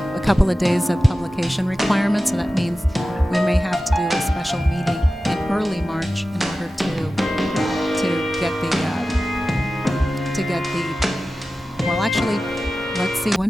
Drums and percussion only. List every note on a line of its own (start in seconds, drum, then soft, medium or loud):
0.27 kick medium
0.27 closed hi-hat soft
0.65 kick medium
0.65 closed hi-hat medium
1.04 closed hi-hat soft
1.43 closed hi-hat medium
1.80 snare loud
1.80 clap medium
1.80 closed hi-hat medium
2.19 closed hi-hat soft
2.57 kick medium
2.57 closed hi-hat soft
2.95 kick loud
2.95 closed hi-hat medium
3.35 closed hi-hat soft
3.73 closed hi-hat medium
4.11 snare loud
4.11 clap medium
4.11 closed hi-hat medium
4.49 closed hi-hat soft
4.87 kick medium
4.87 closed hi-hat medium
5.25 kick loud
5.25 closed hi-hat medium
5.65 closed hi-hat soft
6.02 closed hi-hat medium
6.41 snare medium
6.41 clap medium
6.41 closed hi-hat medium
6.80 snare medium
6.80 closed hi-hat medium
6.98 mid tom medium
7.18 snare loud
7.18 closed hi-hat medium
7.38 snare medium
7.56 kick loud
7.56 crash medium
7.56 ride medium
7.95 ride soft
8.34 ride soft
8.72 snare loud
8.72 clap medium
8.72 ride medium
9.10 ride soft
9.49 kick loud
9.49 ride soft
9.87 kick loud
9.87 ride medium
10.26 ride soft
10.65 ride medium
11.03 snare loud
11.03 clap medium
11.03 ride medium
11.42 ride soft
11.79 kick loud
11.79 ride soft
12.18 kick loud
12.18 ride medium
12.57 ride soft
12.96 ride soft
13.33 clap loud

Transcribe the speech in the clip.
a couple of days of publication requirements, so that means we may have to do a special meeting in early March in order to, to get the, um, to get the, well, actually, let's see, when